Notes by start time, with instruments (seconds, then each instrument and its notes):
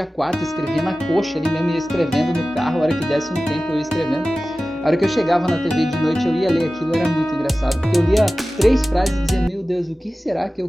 0.33 nylon-string guitar D#4
0.67 nylon-string guitar E4
0.78 nylon-string guitar D#4
1.00 nylon-string guitar C#4
1.45 nylon-string guitar D#4
1.90 nylon-string guitar C#4
2.12 nylon-string guitar B3
2.35 nylon-string guitar D#4
2.57 nylon-string guitar B3
2.91 nylon-string guitar C#4
3.02 nylon-string guitar D#4
3.35 nylon-string guitar E4
3.46 nylon-string guitar D#4
3.91 nylon-string guitar D#4
4.25 nylon-string guitar E4
4.36 nylon-string guitar D#4
4.58 nylon-string guitar C#4
5.03 nylon-string guitar D#4
5.48 nylon-string guitar C#4
5.71 nylon-string guitar B3
5.93 nylon-string guitar D#4
6.15 nylon-string guitar B3
6.49 nylon-string guitar C#4
6.60 nylon-string guitar D#4
6.94 nylon-string guitar E4
7.05 nylon-string guitar D#4
7.49 808-style bass G#1, nylon-string guitar D#4, closed hi-hat
7.72 808-style bass D#2, closed hi-hat
7.83 808-style bass G#2, nylon-string guitar E4
7.94 nylon-string guitar D#4, closed hi-hat
8.06 808-style bass A#1
8.17 808-style bass G#2, nylon-string guitar C#4, closed hi-hat
8.28 closed hi-hat
8.39 finger snap, snare, closed hi-hat
8.61 808-style bass G#1, nylon-string guitar D#4, closed hi-hat
8.84 closed hi-hat
9.06 nylon-string guitar C#4, closed hi-hat
9.29 808-style bass G#1, nylon-string guitar B3, closed hi-hat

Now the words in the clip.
A4, escrevia na coxa ali mesmo, ia escrevendo no carro, a hora que desse um tempo eu ia escrevendo. A hora que eu chegava na TV de noite eu ia ler aquilo, era muito engraçado, porque eu lia três frases e dizia, meu Deus, o que será que eu